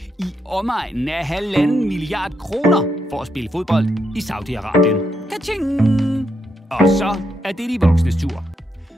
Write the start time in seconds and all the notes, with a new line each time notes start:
1.56 D3
2.64 F#3 D4 A4
3.70 A2
4.74 F#3 D4 A4
5.79 A2
6.79 G3 C#4 A#4
7.83 E2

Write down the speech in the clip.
i omegnen af halvanden milliard kroner for at spille fodbold i Saudi-Arabien. Kaching! Og så er det de voksnes tur.